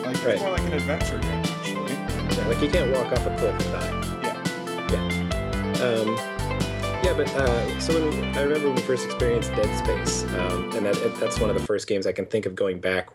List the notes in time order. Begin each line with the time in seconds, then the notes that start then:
Already playing: C3 F3 A3 E4 F4 A4
0.04 C5
0.14 F4 B4, snare, closed hi-hat
0.36 E4 A4, snare, closed hi-hat
0.47 D5
0.57 F2 F3 A4 C5, kick, closed hi-hat
0.78 F4 F5, closed hi-hat
0.90 D5
1.00 E1 E3 A4 E5, kick, closed hi-hat
1.22 E2 E4 B4, kick, closed hi-hat
1.33 A4
1.44 D5, snare, closed hi-hat
1.65 G3 D4 B4, closed hi-hat
1.76 C5
1.86 E4 G4, closed hi-hat
2.08 E1 E3 D4 A4, closed hi-hat
2.19 C5
2.29 E4 B4, snare, closed hi-hat
2.51 D4 D5, closed hi-hat
2.62 A4
2.72 C2 E3 B4, kick, snare, closed hi-hat
2.77 B4
2.94 A4, closed hi-hat
2.98 E4
3.05 G4
3.16 F1 F3 A4 F5, kick, closed hi-hat
3.38 F1 F4 E5, closed hi-hat
3.48 A4
3.59 C5, snare, closed hi-hat
3.81 A3 E4 E5, snare, closed hi-hat
3.92 D5
4.02 F4 E5, closed hi-hat
4.24 C3 E4 A4, closed hi-hat
4.35 C5
4.45 F4 B4, snare, closed hi-hat
4.67 E4 A4, closed hi-hat
4.78 D5
4.89 F2 F3 A4 C5, kick, closed hi-hat
5.10 F4 F5, snare, closed hi-hat
5.21 D5
5.31 G1 G3 G4 B4 E5, kick, closed hi-hat
5.35 E5
5.53 G2 B4 E5, kick, closed hi-hat
5.64 A4
5.74 D5, snare, closed hi-hat
5.96 G4 B4, snare, closed hi-hat
6.07 C5
6.17 G4 E5, closed hi-hat
6.39 G1 D3 A4 B4, closed hi-hat
6.51 C5
6.60 B4 E5, snare, closed hi-hat
6.82 B4 D5, snare, closed hi-hat
6.94 A4
7.04 G2 G3 B4 E5, kick, closed hi-hat
7.25 A4 E5, snare
7.36 G4, floor tom
7.47 C2 C3 G4, kick, crash
7.68 C2 E4 C5, closed hi-hat
7.79 D5
7.90 A4 B4, snare, closed hi-hat
8.11 G3 E4 C5, closed hi-hat
8.23 D5
8.33 A4, closed hi-hat
8.55 G3 E4 D5, closed hi-hat
8.66 A4
8.77 C5, snare, closed hi-hat
8.98 A4 B4, closed hi-hat
9.10 D5
9.20 C2 D3 E5, kick, closed hi-hat
9.42 C3 C5, closed hi-hat
9.53 G4
9.63 B1 B2 G3 F4 A4 B4, kick, closed hi-hat
9.84 B1 F4 B4, kick, closed hi-hat
9.96 G4
10.07 A4, snare, closed hi-hat
10.28 G3 F4 G4, closed hi-hat
10.39 B4
10.50 A4 D5, closed hi-hat
10.71 B2 F4 A4, closed hi-hat
10.82 F4
10.93 D5, snare, closed hi-hat
11.15 B4, closed hi-hat
11.26 D5
11.35 D2 B2 B4, kick, closed hi-hat
11.58 F4 G4, closed hi-hat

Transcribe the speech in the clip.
Like it's Right. more like an adventure game, actually. Yeah, like you can't walk off a cliff and die. Yeah, Yeah. Um, yeah, but uh, so when we, I remember when we first experienced Dead Space, um, and that it, that's one of the first games I can think of going back